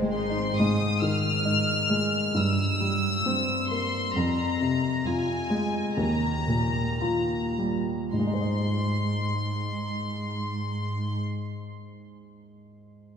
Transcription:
Already playing: double bass section G#1, cello section G#2, grand piano G#2 D#3 G#3 D#4 C5, viola section G#3, violin section C4
0.02 grand piano G#3
0.15 violin section D#4 C6
0.30 grand piano D#4
0.38 violin section C4
0.58 cello section G#2, grand piano G#2, violin section D#6
1.02 grand piano D#3, violin section F6
1.45 cello section G#2, grand piano D#4
1.90 grand piano G#3
2.35 grand piano G2, cello section G2, violin section E6
2.81 grand piano G3
3.25 cello section G2, grand piano C4
3.70 grand piano A#3, violin section C6
4.15 cello section F2, grand piano F2, violin section A#5
4.61 grand piano C3
5.05 cello section F2, grand piano F4, violin section G#5
5.50 grand piano G#3
5.97 grand piano D#2, cello section D#2, violin section A#5
6.47 grand piano A#2
7.01 cello section D#2, grand piano F4, violin section A#5
7.59 grand piano G3
8.13 grand piano G#2, cello section G#2, violin section C6
8.19 grand piano G#3
8.27 grand piano D#4
8.33 grand piano C5
8.41 grand piano D#5

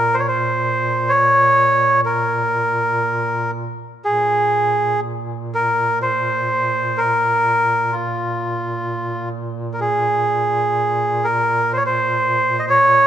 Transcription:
Already playing: duduk A#2, melodica A#4
0.14 melodica C5
0.19 melodica C#5
0.28 melodica C5
1.09 melodica C#5
2.06 melodica A#4
4.04 duduk A#2, melodica G#4
5.55 melodica A#4
6.02 melodica C5
6.98 melodica A#4
7.92 melodica F4
9.73 melodica A#4
9.80 melodica G#4
11.24 melodica A#4
11.73 melodica C5 C#5
11.86 melodica C5
12.59 melodica D#5
12.69 melodica C#5

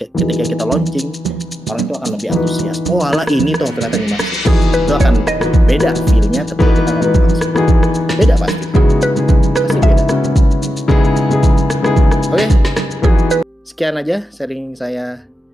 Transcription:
0.15 grand piano E3 B3 D#4, low conga, shaker
0.20 grand piano F#4 G#4
0.33 shaker
0.45 low bongo, shaker
0.60 shaker
0.72 high bongo, low conga, shaker
0.86 shaker
0.99 shaker
1.14 shaker
1.25 low bongo, low conga, shaker
1.40 shaker
1.52 shaker
1.67 low bongo, shaker
1.79 high bongo, shaker
1.94 shaker
2.05 high bongo, shaker
2.19 shaker
2.29 grand piano E3 B3 D#4, low conga, shaker
2.35 grand piano F#4 B4
2.47 shaker
2.59 low bongo, shaker
2.74 shaker
2.86 high bongo, low conga, shaker
3.00 shaker
3.13 cross-stick, shaker
3.27 cross-stick, shaker
3.39 reverse cymbal, low bongo, low conga, shaker
3.54 cross-stick, shaker
3.66 shaker
3.81 low bongo, shaker
3.93 high bongo, shaker
4.08 shaker
4.19 cross-stick, high bongo, shaker
4.34 shaker
4.45 grand piano E3 B3 D#4 F#4 G#4, synth pluck G#4, kick, crash, impact, low conga, shaker
4.61 shaker
4.73 synth pluck B4, shaker
4.87 grand piano E3 B3 D#4 F#4 B4, low bongo, shaker
5.00 synth pluck C#5, kick, high bongo, low conga, shaker
5.15 high bongo, shaker
5.27 synth pluck D#5, cross-stick, shaker
5.40 grand piano E3 B3 D#4 F#4 B4, cross-stick, shaker
5.54 kick, low bongo, low conga, shaker
5.69 shaker
5.79 grand piano E3 B3 D#4 F#4 B4, cross-stick, shaker
5.95 low bongo, shaker
6.07 kick, high bongo, shaker
6.22 shaker
6.33 high bongo, shaker
6.48 shaker
6.59 grand piano E3 B3 D#4 F#4 B4, kick, low conga, shaker
6.75 shaker
6.87 shaker
7.01 grand piano E3 B3 D#4 F#4 B4, low bongo, shaker
7.14 kick, high bongo, low conga, shaker
7.29 high bongo, shaker
7.41 cross-stick, shaker
7.54 grand piano E3 B3 D#4 F#4 G#4, cross-stick, shaker
7.68 kick, low bongo, low conga, shaker
7.83 cross-stick, shaker
7.94 shaker
8.09 snare, low bongo, shaker
8.21 kick, high bongo, shaker
8.37 shaker
8.48 cross-stick, snare, high bongo, shaker
8.62 shaker
8.74 grand piano C#3 G#3 B3 D#4 E4 F#4, synth pluck G#4, kick, low conga, shaker
8.90 shaker
9.02 synth pluck B4, shaker
9.15 grand piano C#3 G#3 B3 D#4 E4 G#4, low bongo, shaker
9.29 kick, high bongo, low conga, shaker
9.43 high bongo, shaker
9.56 synth pluck B4, cross-stick, shaker
9.69 grand piano C#3 G#3 B3 D#4 E4 F#4, cross-stick, shaker
9.82 synth pluck E5, kick, low bongo, low conga, shaker
9.97 shaker
10.07 grand piano C#3 G#3 B3 C#4 E4 F#4, cross-stick, shaker
10.24 low bongo, shaker
10.36 kick, high bongo, shaker
10.51 shaker
10.63 high bongo, shaker
10.77 shaker
10.88 grand piano C#3 G#3 B3 D#4 E4 G#4, kick, low conga, shaker
11.04 shaker
11.16 low bongo, shaker
11.29 grand piano C#3 G#3 B3 D#4 E4 G#4, low bongo, shaker
11.43 kick, high bongo, low conga, shaker
11.58 high bongo, shaker
11.70 cross-stick, shaker
11.83 grand piano C#3 G#3 B3 D#4 E4 G#4, cross-stick, shaker
11.97 kick, low bongo, low conga, shaker
12.11 cross-stick, shaker
12.23 shaker
12.38 snare, low bongo, shaker
12.50 kick, high bongo, shaker
12.65 snare, shaker
12.77 cross-stick, snare, high bongo, shaker
12.91 shaker
13.02 grand piano E3 B3 D#4 F#4 G#4, synth pluck G#4, kick, low conga, shaker
13.19 shaker
13.31 synth pluck B4, shaker

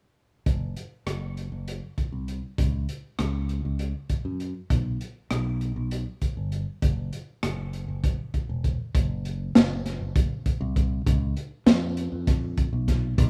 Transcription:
0.46 fingered electric bass F#1, kick, closed hi-hat
0.77 closed hi-hat
1.06 fingered electric bass F#1, cross-stick, closed hi-hat
1.37 closed hi-hat
1.52 fingered electric bass F#1
1.68 closed hi-hat
1.98 kick, closed hi-hat
2.12 fingered electric bass C2
2.28 closed hi-hat
2.58 fingered electric bass C#2, kick, closed hi-hat
2.89 closed hi-hat
3.19 fingered electric bass C#2, cross-stick, closed hi-hat
3.49 closed hi-hat
3.65 fingered electric bass C#2
3.79 closed hi-hat
4.09 kick, closed hi-hat
4.25 fingered electric bass F#2
4.40 closed hi-hat
4.70 fingered electric bass B1, kick, closed hi-hat
5.01 closed hi-hat
5.31 fingered electric bass B1, cross-stick, closed hi-hat
5.61 closed hi-hat
5.76 fingered electric bass B1
5.91 closed hi-hat
6.22 kick, closed hi-hat
6.37 fingered electric bass G1
6.52 closed hi-hat
6.82 fingered electric bass F#1, kick, closed hi-hat
7.13 closed hi-hat
7.43 fingered electric bass F#1, cross-stick, closed hi-hat
7.73 closed hi-hat
7.88 fingered electric bass F#1
8.04 kick, closed hi-hat
8.34 kick, closed hi-hat
8.49 fingered electric bass E1
8.64 kick, closed hi-hat
8.95 fingered electric bass F#1, kick, closed hi-hat
9.25 closed hi-hat
9.55 fingered electric bass F#1, snare, closed hi-hat
9.86 snare, closed hi-hat
10.00 fingered electric bass F#1
10.16 kick, closed hi-hat
10.46 kick, closed hi-hat
10.61 fingered electric bass C2
10.76 kick, closed hi-hat
11.07 fingered electric bass C#2, kick, closed hi-hat
11.37 closed hi-hat
11.66 fingered electric bass F2, snare, closed hi-hat
11.97 closed hi-hat
12.12 fingered electric bass F2
12.27 kick, snare, closed hi-hat
12.57 kick, closed hi-hat
12.73 fingered electric bass B1
12.88 kick, snare, closed hi-hat
13.18 fingered electric bass B1, kick, closed hi-hat

